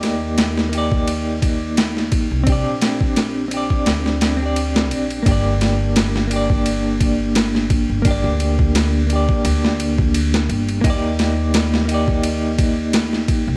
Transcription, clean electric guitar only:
0.00 0.67 A#3 loud
0.00 0.68 D#4 medium
0.00 0.70 G4 medium
0.00 0.71 D5 loud
0.69 2.41 A#3 loud
0.69 2.43 D#4 medium
0.75 2.44 G4 medium
0.75 2.46 D5 loud
2.44 3.46 C4 medium
2.44 3.48 D4 medium
2.50 3.49 G4 medium
2.50 3.50 D5 loud
3.48 4.35 C4 medium
3.48 4.36 D4 medium
3.54 4.38 G4 medium
3.54 4.39 D5 medium
4.37 5.20 C4 medium
4.37 5.22 D4 medium
4.43 5.23 G4 medium
4.43 5.25 D5 loud
5.23 6.25 A#3 medium
5.23 6.27 D4 medium
5.28 6.28 G4 medium
5.28 6.30 D5 loud
6.27 8.00 A#3 loud
6.27 8.01 D4 medium
6.33 8.02 G4 medium
6.33 8.04 D5 loud
8.02 9.04 A#3 loud
8.02 9.06 D4 medium
8.08 9.07 G4 medium
8.08 9.09 D5 loud
9.07 10.79 A#3 medium
9.07 10.80 D4 medium
9.13 10.82 G4 medium
9.13 10.83 D5 medium
10.81 11.84 A#3 loud
10.81 11.85 D#4 medium
10.87 11.86 G4 medium
10.87 11.88 D5 loud
11.85 13.56 A#3 medium
11.85 13.56 D#4 medium
11.91 13.56 G4 medium
11.91 13.56 D5 loud

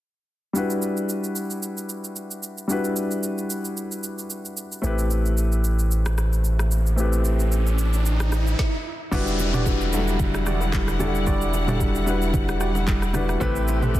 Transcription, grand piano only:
0.53 2.65 G3 medium
0.53 2.65 D4 medium
0.53 2.66 E4 medium
0.53 2.66 F#4 medium
0.58 2.67 B4 medium
2.68 4.79 G3 medium
2.68 4.79 D4 medium
2.68 4.80 E4 medium
2.68 4.81 F#4 medium
2.72 4.81 B4 medium
4.82 6.93 A3 medium
4.82 6.94 C4 medium
4.82 6.94 E4 medium
4.82 6.95 G4 medium
4.86 6.95 B4 medium
6.96 8.55 A3 medium
6.96 8.55 C4 medium
6.96 8.56 E4 medium
6.96 8.56 G4 medium
7.01 8.57 B4 medium
9.11 9.45 G3 loud
9.11 9.45 D4 loud
9.11 9.45 E4 loud
9.11 9.46 F#4 loud
9.11 9.46 B4 loud
9.53 9.85 G3 medium
9.53 9.85 D4 medium
9.53 9.86 E4 medium
9.53 9.86 F#4 medium
9.53 9.86 B4 medium
9.92 9.99 F#3 medium
9.92 10.79 D4 medium
9.92 10.79 E4 medium
9.92 10.80 F#4 medium
9.92 10.80 A4 medium
9.98 10.82 G3 medium
10.99 11.53 G3 medium
10.99 11.53 D4 medium
10.99 11.54 E4 medium
10.99 11.54 F#4 medium
10.99 11.54 A4 medium
11.67 11.99 G3 medium
11.67 12.00 D4 medium
11.67 12.00 E4 medium
11.67 12.00 F#4 medium
11.67 12.01 A4 medium
12.06 12.93 G3 medium
12.06 12.93 D4 medium
12.06 12.93 E4 medium
12.06 12.94 F#4 medium
12.06 12.94 B4 medium
13.13 13.36 G3 medium
13.13 13.36 D4 medium
13.13 13.36 E4 medium
13.13 13.37 F#4 medium
13.13 13.37 B4 medium
13.40 13.73 A3 loud
13.40 13.74 C4 loud
13.40 13.74 E4 loud
13.40 13.74 G4 loud
13.40 13.74 B4 loud
13.82 13.99 A3 medium
13.82 13.99 C4 medium
13.82 13.99 E4 medium
13.82 13.99 G4 medium
13.82 13.99 A4 medium

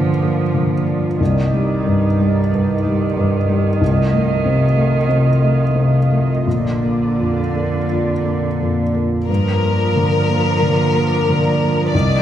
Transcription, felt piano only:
0.00 1.23 G2 soft
0.00 0.54 D3 soft
0.00 0.22 A#3 soft
0.22 0.74 A#3 soft
0.54 1.07 D3 soft
0.87 1.20 A#3 soft
1.20 2.49 C2 soft
1.53 2.07 G3 soft
1.87 2.39 G2 soft
2.20 2.72 G3 soft
2.53 3.05 G2 soft
2.85 3.36 G3 soft
3.17 3.68 G2 soft
3.49 3.81 G3 soft
3.81 5.05 C2 soft
4.13 4.64 A3 soft
4.46 4.96 C3 soft
4.77 5.29 A3 soft
5.09 5.62 C3 soft
5.43 5.97 A3 soft
5.75 6.31 C3 soft
6.11 6.46 A3 soft
6.47 7.86 A#1 soft
6.83 7.40 A#3 soft
7.19 7.76 F2 soft
7.55 8.11 A#3 soft
7.91 8.46 F2 soft
8.25 8.81 A#3 soft
8.61 9.16 F2 soft
8.94 9.29 A#3 soft
9.29 10.58 G2 soft
9.63 10.16 A#3 soft
9.96 10.49 D3 soft
10.29 10.82 A#3 soft
10.62 11.16 D3 soft
10.95 11.48 A#3 soft
11.29 11.81 D3 soft
11.62 11.94 A#3 soft
11.94 12.22 C2 soft

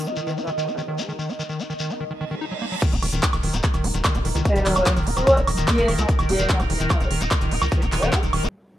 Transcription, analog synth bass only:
2.92 3.00 D#1 medium
3.03 3.10 D#1 loud
3.13 3.20 D#1 loud
3.33 3.40 D#1 medium
3.43 3.51 D#1 loud
3.54 3.61 D#1 medium
3.74 3.81 D#1 medium
3.84 3.91 D#1 loud
3.94 4.02 D#1 medium
4.15 4.22 D#1 medium
4.25 4.32 D#1 loud
4.35 4.42 C#2 medium
4.56 4.63 D#1 medium
4.66 4.73 D#1 loud
4.76 4.83 D#1 medium
4.96 5.04 D#1 medium
5.07 5.14 D#1 loud
5.17 5.24 D#1 loud
5.37 5.44 D#1 medium
5.47 5.55 D#1 loud
5.58 5.65 D#1 loud
5.78 5.85 D#1 medium
5.88 5.95 D#1 loud
5.98 6.06 C#2 medium
6.19 6.26 D#1 medium
6.29 6.36 D#1 loud
6.39 6.46 D#1 loud
6.60 6.67 D#1 medium
6.70 6.77 D#1 loud
6.80 6.87 D#1 medium
7.00 7.08 D#1 medium
7.11 7.18 D#1 loud
7.21 7.28 D#1 medium
7.41 7.48 D#1 medium
7.52 7.59 D#1 loud
7.62 7.69 C#2 medium
7.82 7.89 D#1 medium
7.92 8.00 D#1 loud
8.03 8.10 D#1 medium
8.23 8.30 D#1 medium
8.33 8.40 D#1 loud
8.43 8.49 D#1 medium

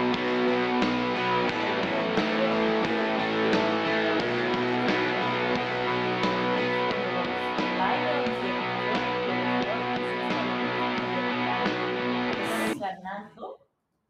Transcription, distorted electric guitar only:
0.00 0.11 B2 medium
0.00 0.13 F#3 medium
0.00 0.15 B3 medium
0.13 0.81 B2 medium
0.13 0.49 F#3 medium
0.13 0.46 B3 loud
0.47 1.16 F#3 medium
0.47 1.13 B3 medium
1.14 1.48 F#3 medium
1.14 1.46 B3 medium
1.47 2.15 A2 medium
1.47 2.16 E3 loud
1.47 2.19 A3 loud
2.16 2.82 A2 medium
2.16 2.83 E3 medium
2.16 2.84 A3 medium
2.83 3.51 A2 medium
2.83 3.19 E3 medium
2.83 3.16 A3 loud
3.17 3.87 E3 medium
3.17 3.84 A3 medium
3.85 4.19 E3 medium
3.85 4.17 A3 medium
4.18 4.85 B2 medium
4.18 4.86 F#3 medium
4.18 4.88 B3 loud
4.86 5.53 B2 medium
4.86 5.55 F#3 medium
4.86 5.56 B3 medium
5.54 6.22 B2 medium
5.54 5.90 F#3 medium
5.54 5.86 B3 medium
5.88 6.58 F#3 medium
5.88 6.55 B3 medium
6.56 6.90 F#3 medium
6.56 6.88 B3 medium
6.89 7.23 B2 medium
6.89 7.09 F#3 loud
6.89 7.06 B3 loud
7.07 7.25 F#3 medium
7.07 7.27 B3 medium
7.23 7.56 B2 medium
7.23 7.58 F#3 medium
7.23 7.59 B3 medium
7.57 7.90 B2 medium
7.57 7.92 F#3 medium
7.57 7.93 B3 loud
7.90 8.42 B2 medium
7.90 8.10 F#3 medium
7.90 8.06 B3 medium
8.07 8.44 F#3 medium
8.07 8.41 B3 medium
8.42 8.59 F#3 medium
8.42 8.60 B3 medium
8.58 8.90 B2 medium
8.58 8.78 F#3 medium
8.58 8.74 B3 medium
8.76 8.93 F#3 medium
8.76 8.94 B3 medium
8.92 9.26 B2 medium
8.92 9.27 F#3 loud
8.92 9.29 B3 loud
9.27 9.59 B2 medium
9.27 9.46 F#3 medium
9.27 9.42 B3 medium
9.43 9.61 F#3 medium
9.43 9.63 B3 medium
9.61 9.94 B2 medium
9.61 9.81 F#3 medium
9.61 9.78 B3 loud
9.79 9.95 F#3 medium
9.79 9.97 B3 medium
9.95 10.28 B2 medium
9.95 10.29 F#3 medium
9.95 10.30 B3 medium
10.29 10.61 B2 loud
10.29 10.63 F#3 medium
10.29 10.64 B3 loud
10.62 11.13 B2 medium
10.62 10.80 F#3 medium
10.62 10.77 B3 medium
10.79 11.15 F#3 medium
10.79 11.11 B3 medium
11.13 11.29 F#3 medium
11.13 11.31 B3 medium
11.29 11.61 B2 medium
11.29 11.49 F#3 medium
11.29 11.45 B3 medium
11.46 11.62 F#3 medium
11.46 11.64 B3 medium
11.62 11.95 B2 medium
11.62 11.97 F#3 medium
11.62 11.99 B3 loud
11.96 12.29 B2 medium
11.96 12.15 F#3 medium
11.96 12.12 B3 medium
12.13 12.31 F#3 medium
12.13 12.29 B3 medium
12.31 12.64 A2 medium
12.31 12.52 E3 medium
12.31 12.47 A3 medium
12.48 12.68 A3 medium
12.52 12.66 E3 medium
12.65 12.73 A2 medium
12.65 12.73 E3 medium
12.65 12.73 A3 medium

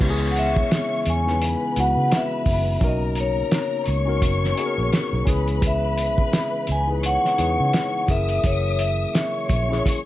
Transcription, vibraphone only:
0.31 0.36 F#5 medium
0.39 1.10 E5 loud
1.10 1.80 G#5 loud
1.80 2.14 F#5 loud
2.16 2.50 E5 loud
2.51 2.82 E5 medium
2.87 3.02 D#5 loud
3.20 4.55 C#5 medium
5.67 6.73 E5 loud
6.72 6.87 G#5 loud
7.06 8.06 F#5 loud
8.11 8.43 E5 loud
8.46 8.81 C#5 medium
8.80 9.81 E5 medium

